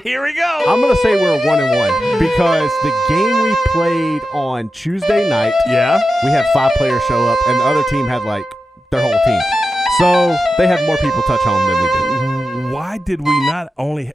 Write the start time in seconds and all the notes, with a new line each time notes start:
0.60 B4
1.12 D5
1.34 E5
1.73 D5
1.89 C5
2.02 B4
2.13 A4
2.24 B4
2.46 C5
2.52 D5
2.59 C5
5.02 D5
5.10 E5
5.17 D5
5.44 E5
5.69 E5
5.95 F5
6.01 E5
6.09 F5
6.40 E5
6.70 D5
6.89 C5
8.96 D5
9.12 E5
9.27 F5
9.40 G5
9.52 A5
9.63 G5
9.74 G5
9.86 B5
9.99 A5
10.14 G5
10.30 F5
10.46 E5
10.76 D5
11.04 C5
13.26 C6
13.43 B5